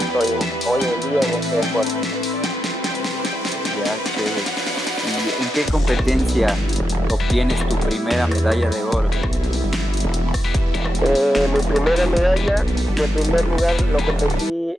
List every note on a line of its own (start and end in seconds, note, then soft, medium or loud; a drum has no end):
0.00 0.80 E2 medium
0.00 2.40 E3 medium
0.00 0.80 B3 medium
0.00 0.81 B3 medium
0.00 0.80 G4 medium
0.00 1.46 G4 medium
0.00 0.78 B4 medium
0.00 4.71 E5 medium
0.00 0.08 G5 medium
0.00 0.81 B5 medium
0.00 snare medium
0.00 closed hi-hat medium
0.00 riser medium
0.11 0.19 B4 medium
0.21 0.29 B4 medium
0.21 closed hi-hat soft
0.24 closed hi-hat medium
0.27 closed hi-hat medium
0.31 0.39 B4 medium
0.41 0.49 E5 medium
0.41 snare medium
0.41 closed hi-hat medium
0.52 0.59 B4 medium
0.61 0.70 B4 medium
0.61 open hi-hat medium
0.72 0.80 D5 medium
0.81 2.42 A2 medium
0.81 4.06 C4 medium
0.81 2.42 C4 medium
0.81 2.42 A4 medium
0.81 2.42 E5 medium
0.81 0.89 G5 loud
0.81 snare medium
0.81 closed hi-hat medium
0.92 1.00 B4 medium
1.02 1.11 B4 medium
1.02 closed hi-hat medium
1.11 3.09 A4 medium
1.11 1.20 B4 medium
1.22 1.30 E5 medium
1.22 snare medium
1.22 closed hi-hat medium
1.33 1.40 B4 medium
1.33 closed hi-hat soft
1.42 1.51 B4 medium
1.42 open hi-hat medium
1.53 1.61 D5 medium
1.53 4.06 C6 medium
1.62 1.70 G5 loud
1.62 snare medium
1.62 closed hi-hat medium
1.73 1.81 B4 medium
1.83 1.92 B4 medium
1.83 closed hi-hat soft
1.86 closed hi-hat medium
1.90 2.01 B4 medium
1.90 closed hi-hat medium
2.03 2.11 E5 medium
2.03 snare medium
2.03 closed hi-hat medium
2.14 2.22 B4 medium
2.23 2.32 B4 medium
2.23 open hi-hat loud
2.34 2.42 D5 medium
2.43 4.04 C3 medium
2.43 4.04 G3 medium
2.43 4.04 E4 medium
2.43 4.04 C5 medium
2.43 2.51 G5 loud
2.43 4.04 G5 medium
2.43 snare medium
2.43 closed hi-hat medium
2.54 2.62 B4 medium
2.62 4.06 G4 medium
2.62 2.73 B4 medium
2.62 snare medium
2.62 closed hi-hat medium
2.75 2.82 B4 medium
2.84 2.92 G5 loud
2.84 snare medium
2.84 closed hi-hat medium
2.95 3.03 B4 medium
2.95 closed hi-hat soft
3.04 3.13 B4 medium
3.04 snare medium
3.04 open hi-hat medium
3.15 3.23 B4 medium
3.25 3.33 G5 loud
3.25 snare medium
3.25 closed hi-hat medium
3.35 3.43 B4 medium
3.45 3.54 B4 medium
3.45 snare medium
3.45 closed hi-hat medium
3.49 closed hi-hat medium
3.52 closed hi-hat medium
3.56 3.63 B4 medium
3.65 3.73 G5 loud
3.65 snare medium
3.65 closed hi-hat medium
3.76 3.84 B4 medium
3.85 3.94 B4 medium
3.85 snare medium
3.85 open hi-hat loud
3.96 4.04 B4 medium
4.06 5.66 B2 medium
4.06 5.66 F#3 medium
4.06 5.27 B3 medium
4.06 5.66 D4 medium
4.06 5.66 B4 medium
4.06 4.14 F#5 loud
4.06 5.66 F#5 medium
4.06 snare medium
4.06 closed hi-hat medium
4.13 5.27 F#4 medium
4.13 4.24 B4 medium
4.13 snare medium
4.26 4.34 F#5 loud
4.26 snare medium
4.26 closed hi-hat medium
4.37 4.45 B4 medium
4.37 snare medium
4.44 5.27 D5 medium
4.44 4.54 F#5 loud
4.44 5.27 B5 medium
4.44 snare loud
4.44 closed hi-hat medium
4.57 4.65 B4 medium
4.57 snare medium
4.57 closed hi-hat soft
4.66 4.75 F#5 loud
4.66 snare loud
4.66 open hi-hat medium
4.77 4.85 B4 medium
4.77 snare medium
4.87 4.95 F#5 loud
4.87 snare loud
4.87 closed hi-hat medium
4.98 5.05 B4 medium
4.98 snare medium
5.07 5.15 F#5 loud
5.07 snare loud
5.07 closed hi-hat medium
5.11 closed hi-hat medium
5.14 closed hi-hat medium
5.18 5.26 B4 medium
5.18 snare medium
5.27 snare medium
5.41 snare medium
5.54 snare loud
5.68 5.97 E1 loud
5.68 14.50 G3 medium
5.68 14.50 B3 medium
5.68 12.15 E4 medium
5.68 kick loud
5.68 closed hi-hat medium
5.68 crash loud
5.88 5.97 E4 loud
5.88 5.97 G4 medium
5.88 5.97 B4 loud
5.88 12.41 E5 medium
5.88 closed hi-hat medium
5.99 6.38 B1 loud
5.99 kick loud
5.99 cross-stick medium
6.08 14.50 G4 medium
6.08 closed hi-hat medium
6.19 closed hi-hat soft
6.29 open hi-hat medium
6.39 6.78 G1 loud
6.49 snare loud
6.49 clap medium
6.49 closed hi-hat medium
6.69 closed hi-hat medium
6.73 closed hi-hat medium
6.76 closed hi-hat medium
6.80 7.08 E1 loud
6.89 closed hi-hat medium
7.10 kick medium
7.10 cross-stick medium
7.10 open hi-hat medium
7.20 7.28 E4 medium
7.20 7.28 G4 medium
7.20 7.28 B4 medium
7.30 kick loud
7.30 closed hi-hat medium
7.50 7.89 E1 loud
7.50 7.59 E4 medium
7.50 7.59 G4 medium
7.50 7.59 B4 medium
7.50 closed hi-hat medium
7.61 cross-stick medium
7.71 closed hi-hat medium
7.81 closed hi-hat soft
7.91 open hi-hat medium
8.11 8.70 E2 loud
8.11 snare loud
8.11 clap medium
8.11 closed hi-hat medium
8.31 cross-stick medium
8.31 closed hi-hat medium
8.35 closed hi-hat medium
8.38 closed hi-hat medium
8.52 cross-stick medium
8.52 closed hi-hat medium
8.62 cross-stick medium
8.72 open hi-hat medium
8.92 9.22 E1 medium
8.92 kick loud
8.92 closed hi-hat medium
9.12 9.21 E4 loud
9.12 9.21 G4 medium
9.12 9.21 B4 loud
9.12 closed hi-hat medium
9.23 9.62 B1 loud
9.23 kick loud
9.23 cross-stick medium
9.33 closed hi-hat medium
9.44 closed hi-hat soft
9.53 open hi-hat medium
9.64 10.03 G1 loud
9.73 snare loud
9.73 clap medium
9.73 closed hi-hat medium
9.94 closed hi-hat soft
9.97 closed hi-hat medium
10.00 closed hi-hat medium
10.04 10.33 E1 loud
10.14 closed hi-hat medium
10.34 kick medium
10.34 cross-stick medium
10.34 open hi-hat medium
10.45 10.52 E4 medium
10.45 10.52 G4 medium
10.45 10.52 B4 medium
10.54 kick loud
10.54 closed hi-hat medium
10.74 11.14 E1 loud
10.74 10.83 E4 medium
10.74 10.83 G4 medium
10.74 10.83 B4 medium
10.74 closed hi-hat soft
10.85 cross-stick medium
10.95 closed hi-hat medium
11.06 closed hi-hat soft
11.15 open hi-hat medium
11.35 12.15 E1 loud
11.35 snare loud
11.35 clap medium
11.35 closed hi-hat medium
11.56 cross-stick medium
11.56 closed hi-hat soft
11.59 closed hi-hat medium
11.62 closed hi-hat medium
11.76 cross-stick medium
11.76 closed hi-hat medium
11.86 11.91 E4 medium
11.86 11.91 G4 medium
11.86 11.91 B4 medium
11.86 cross-stick medium
11.96 12.02 E4 medium
11.96 12.02 G4 medium
11.96 12.02 B4 medium
11.96 open hi-hat medium
12.17 12.46 E1 loud
12.17 14.50 A4 loud
12.17 kick loud
12.17 closed hi-hat medium
12.37 12.45 E4 medium
12.37 12.45 G4 medium
12.37 12.45 B4 loud
12.37 14.50 B4 medium
12.37 closed hi-hat medium
12.48 12.86 B1 loud
12.48 kick loud
12.48 cross-stick medium
12.57 closed hi-hat medium
12.68 closed hi-hat soft
12.77 open hi-hat medium
12.88 13.27 G1 loud
12.97 snare loud
12.97 clap medium
12.97 closed hi-hat medium
13.18 closed hi-hat soft
13.21 closed hi-hat medium
13.25 closed hi-hat medium
13.29 13.57 E1 loud
13.38 closed hi-hat medium
13.58 kick medium
13.58 cross-stick medium
13.58 open hi-hat loud
13.69 13.77 E4 medium
13.69 13.77 G4 medium
13.69 13.77 B4 medium
13.79 kick loud
13.79 closed hi-hat medium
13.99 14.38 E1 loud
13.99 14.07 E4 medium
13.99 14.07 G4 medium
13.99 14.07 B4 medium
13.99 closed hi-hat medium
14.10 cross-stick medium
14.19 closed hi-hat medium
14.30 closed hi-hat soft
14.39 open hi-hat medium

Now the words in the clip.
estoy hoy en día en este deporte. Ya, chévere. ¿Y en qué competencia obtienes tu primera medalla de oro? Eh, mi primera medalla de primer lugar lo competí